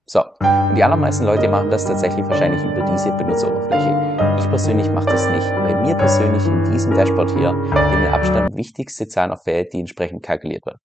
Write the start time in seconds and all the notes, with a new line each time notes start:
0.41 G2 G5
0.91 D3
1.36 A#3 A#4 D#5
1.85 G3
2.32 D3 D5
2.80 G3
3.28 A#3 A#4
3.72 D3 F5
4.18 G2 D#5
4.64 D#3
5.07 C4 A#4 D5
5.57 G3
5.99 G2 C#5
6.45 E3
6.91 C#4 A#4
7.36 C#3
7.72 D2
7.76 D5
8.22 F#3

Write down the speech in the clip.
So, und die allermeisten Leute machen das tatsächlich wahrscheinlich über diese Benutzeroberfläche. Ich persönlich mache das nicht, weil mir persönlich in diesem Dashboard hier die mit Abstand wichtigste Zahl noch fehlt, die entsprechend kalkuliert wird.